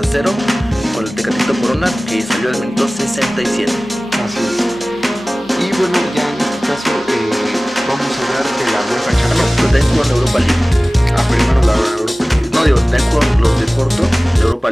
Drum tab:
CC |--------------------------------|--------------------------------|--------------------------------|--------------------------------|
HH |x---x---x---o---x-x-x---x---x---|x-x-x-x-x---x---x-x-x---x---x---|x---x---x---o---x-x-x---x-x-x---|x-x-x-x-x---x---x-x-x---x---x---|
TB |--------------------------------|--------------------------------|--------------------------------|--------------------------------|
CP |--------x---------------x-------|--------x---------------x-------|--------x---------------x-------|--------x---------------x-------|
SD |----o-o-o-----o-------o-o-o-o---|o-------o-------o-------o-------|o-------o-------o-------o-------|o---o---o---o---o---o---o---o---|
BD |o---------o-o-----------------o-|--------------------------------|--------------------------------|--------------------------------|

CC |--------------------------------|x-------------------------------|--------------------------------|--------------------------------|
HH |x---x---x---o---x-x-x-x-x---x-x-|x-x-x-x-x---x---x-x-x---x---x---|x---x---x---o---x-x-x---x-x-x---|x-x-x-x-x---x---x-x-x---x---x---|
TB |--------------------------------|x---x-x-x---x-x-x---x-x-x---x-x-|x---x-x-x---x-x-x---x-x-x---x-x-|x---x-x-x---x-x-x---x-x-x---x-x-|
CP |--------x---------------x-------|--------x---------------x-------|--------x---------------x-------|--------x---------------x-------|
SD |o-o-o-o-o-o-o-o-oooooooooooooooo|--------o-----o-------o-o-o-----|----o-o-o-----o-------o-----o---|--------o-----o-------o-o-o-----|
BD |--------------------------------|o---------o-o---------------o---|o---------o-o-----------o-----o-|o---------o-o---------------o---|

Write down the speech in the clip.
a 0 con el Tecatito Corona que salió al minuto 67. Así es. Y bueno, ya en este caso eh, vamos a hablar de la UEFA Ah, no, Champions pero League. también jugaron la Europa League. Ah, primero la Europa League. No, digo, también jugaron los de Porto, la Europa